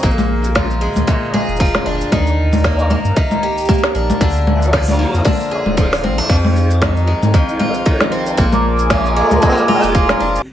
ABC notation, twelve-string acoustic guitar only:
X:1
M:4/4
L:1/16
Q:"Swing 16ths" 1/4=115
K:Bbmix
V:1 name="Twelve-string acoustic guitar" clef=bass
B,,4 F,2 A,2 B,,2 A2 F,2 D2 | E,4 B,2 B,2 E,2 G2 B,2 D2 | D,4 F,2 B,2 D,2 A2 F,2 C D | F,,4 E,2 A,2 F,,2 F2 E,2 C2 |
B,,4 F,2 A,2 B,,2 F2 F,2 D2 |]